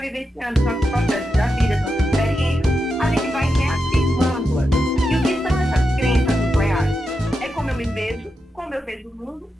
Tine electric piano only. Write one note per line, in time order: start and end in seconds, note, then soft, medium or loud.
0.56 1.45 D4 medium
0.56 1.45 E4 medium
0.56 1.45 G4 medium
0.56 1.45 B4 medium
1.86 2.53 D4 medium
1.86 2.53 E4 medium
1.86 2.53 G4 medium
1.86 2.53 B4 medium
2.64 3.53 C4 medium
2.64 3.53 E4 medium
2.64 3.53 G4 medium
2.64 3.53 A4 medium
3.94 4.61 C4 medium
3.94 4.61 E4 medium
3.94 4.61 G4 medium
3.94 4.61 A4 medium
4.72 5.61 C4 medium
4.72 5.61 E4 medium
4.72 5.61 F#4 medium
4.72 5.61 B4 medium
6.01 6.54 C4 medium
6.01 6.53 E4 medium
6.01 6.54 F#4 medium
6.01 6.53 B4 medium
6.53 7.43 D4 medium
6.53 7.43 E4 medium
6.53 7.43 A4 medium
6.53 7.43 B4 medium
8.10 8.36 D4 medium
8.10 8.35 E4 medium
8.10 8.36 A4 medium
8.10 8.37 B4 medium
8.36 8.81 C4 medium
8.36 8.81 E4 medium
8.36 8.81 G4 medium
8.36 8.81 A4 medium